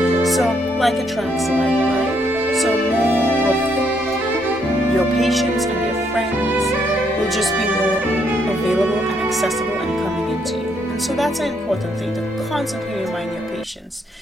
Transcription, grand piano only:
Already playing: F2 C4
0.12 D5
0.40 C5
0.68 A5
0.97 D5
1.24 E2
1.51 C4
1.79 E5
2.06 C5
2.34 E5
2.63 E4
2.90 E2
3.19 C4
3.48 E5
3.77 C5
4.06 E5
4.34 E4
4.63 D2
4.91 B3
5.20 B4
5.48 F4
5.76 F5
6.03 B4
6.32 D2
6.60 B3
6.89 B4
7.18 F4
7.46 F5
7.75 B4
8.04 D#2
8.32 B3
8.62 B4
8.92 A4
9.22 A5
9.53 B4
9.83 E2
10.14 E4
10.45 A4 C5
10.76 E2
11.08 E4
11.41 G#4 D5
11.73 A2
12.07 E4
12.40 C5
12.72 E5
13.05 A5
13.36 C5

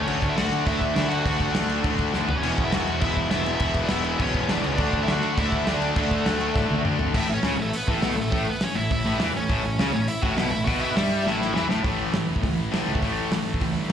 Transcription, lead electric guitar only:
0.01 C#4 C#5
0.29 E4 E5
0.37 F#4 F#5
0.67 E4 E5
0.95 E4 E5
1.09 F#4 F#5
1.23 F#4 F#5
2.29 B3 B4
2.36 C#4 C#5
2.64 E4 E5
2.74 F#4 F#5
3.00 E4 E5
3.30 E4 E5
3.53 E4 E5
3.84 D4 D5
3.88 E4 E5
4.20 C#4 C#5
4.50 D4 D5
4.65 C#4 C#5
4.74 D4 D5
5.03 E4 E5
5.11 F#4 F#5
5.38 E4 E5
5.68 D4 D5
5.98 A3 A4
7.15 E4 E5
7.32 C#4 C#5
7.61 A3 A4
7.75 B3 B4
7.90 A3 A4
8.20 A3 A4
8.50 B3 B4
8.63 C#4 C#5
8.75 E4 E5
8.92 E4 E5
9.37 C#4 C#5
9.94 C#4 C#5
10.08 E4 E5
10.23 F#4 F#5
10.37 E4 E5
10.51 E4 E5
10.64 F#4 F#5
10.81 E4 E5

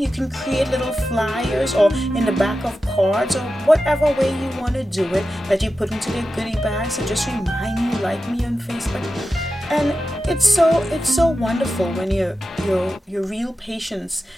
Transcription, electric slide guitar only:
0.41 D#5
0.72 C5
0.86 D#5
1.02 C5
1.18 G#4
1.34 F4
1.49 G#4
1.63 F4
1.78 D#4
1.93 C4
2.10 C4
2.87 D#5
3.03 C5
3.48 G#5
3.78 F5
6.57 D#5
6.72 C5
7.18 G#5
7.48 G5
9.35 F5
9.51 G#5
9.67 F5
9.83 D#5
9.98 C5
10.13 D#5
10.27 C5
10.45 G#4
10.60 F4
10.76 G#4
10.90 F4
11.08 C4
11.21 B3
11.38 A#3
11.53 A#3

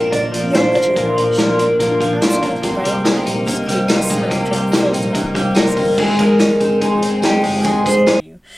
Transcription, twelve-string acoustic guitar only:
Already playing: A#3 D4 F4
0.13 F3 A#3 D4 F4
0.33 A#3 D4 F4
0.54 A#2 F3 A#3 D4 F4
0.76 A#3 D4 F4
0.96 A#2 F3 A#3 D4 F4
1.18 A#3 D4 F4
1.38 A#2 F3 A#3 D4 F4
1.58 A#3 D4 F4
1.80 F3 A#3 D4 F4
2.01 A#3 D4 F4
2.21 A#2 F3 A#3 D4 F4
2.43 A#3 D4 F4
2.63 C3 D#3 A#3 C4 G4
2.85 A#3 C4 G4
3.06 C3 D#3 A#3 C4 G4
3.27 A#3 C4 G4
3.47 D#3 A#3 C4 G4
3.69 A#3 C4 G4
3.88 C3 D#3 A#3 C4 G4
4.10 A#3 C4 G4
4.31 C3 D#3 A#3 C4 G4
4.52 A#3 C4 G4
4.73 C3 D#3 A#3 C4 G4
4.93 A#3 C4 G4
5.15 D#3 A#3 C4 G4
5.36 A#3 C4 G4
5.56 C3 D#3 A#3 C4 G4
5.77 A#3 C4 G4
5.98 G#2 D#3 G#3 C4 D#4 G#4
6.18 G#3 C4 D#4 G#4
6.38 G#3 C4 D#4 G#4
6.59 G#3 C4 D#4 G#4
6.80 G#2 D#3 G#3 C4 D#4 G#4
7.01 G#3 C4 D#4 G#4
7.22 G#3 C4 D#4 G#4
7.43 G#3 C4 D#4 G#4
7.63 G#2 D#3 G#3 C4 D#4 G#4
7.84 G#3 C4 D#4 G#4
8.06 G#3 C4 D#4 G#4

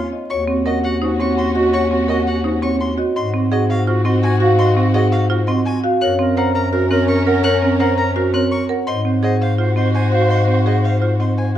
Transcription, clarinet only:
0.30 F#4
0.48 F#4
0.66 F#4
0.84 F#4
1.03 F#4
1.20 F#4
1.38 F#4
1.56 F#4
1.73 F#4
1.91 F#4
2.10 F#4
2.27 F#4
2.45 F#4
2.62 F#4
2.81 F#4
3.16 F#4
3.34 F#4
3.52 F#4
3.69 F#4
3.87 F#4
4.04 F#4
4.22 F#4
4.40 F#4
4.58 F#4
4.76 F#4
4.94 F#4
5.12 F#4
5.30 F#4
5.48 F#4
5.66 F#4
6.02 A#4
6.21 A#4
6.38 A#4
6.55 A#4
6.73 A#4
6.91 A#4
7.09 A#4
7.27 A#4
7.44 A#4
7.62 A#4
7.80 A#4
7.98 A#4
8.16 A#4
8.34 A#4
8.52 A#4
8.87 C5
9.05 C5
9.23 C5
9.41 C5
9.59 C5
9.76 C5
9.94 C5
10.13 C5
10.30 C5
10.48 C5
10.66 C5
10.83 C5
11.01 C5
11.19 C5
11.37 C5

